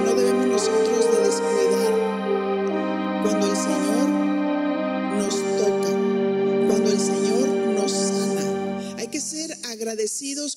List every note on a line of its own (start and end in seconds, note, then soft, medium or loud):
0.00 0.56 G1 soft
0.00 0.85 G2 medium
0.00 0.20 C4 soft
0.00 0.60 G4 medium
0.00 0.21 D#5 soft
0.00 0.20 G5 soft
0.21 1.38 C4 soft
0.21 1.38 D#5 soft
0.21 1.38 G5 soft
0.60 0.99 A4 medium
0.99 2.10 G2 soft
0.99 1.82 A#4 medium
1.41 2.68 C4 soft
1.41 2.68 D#5 soft
1.41 2.68 G5 soft
1.83 2.12 A4 medium
2.25 3.48 G2 soft
2.25 2.69 G4 medium
2.70 4.15 C4 soft
2.70 3.65 D#4 medium
2.70 4.15 D#5 soft
2.70 4.14 G5 soft
3.66 5.11 G2 soft
3.66 4.75 D4 soft
4.16 5.27 C4 soft
4.16 5.28 D#5 soft
4.16 5.29 G5 soft
4.73 5.29 D#4 soft
5.29 8.66 G1 soft
5.29 8.67 G2 soft
5.29 8.65 A#3 soft
5.29 8.66 G4 soft
5.29 8.67 D5 soft
5.29 8.67 G5 soft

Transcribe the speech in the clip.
no debemos nosotros de descuidar. Cuando el Señor nos toca, cuando el Señor nos sana, hay que ser agradecidos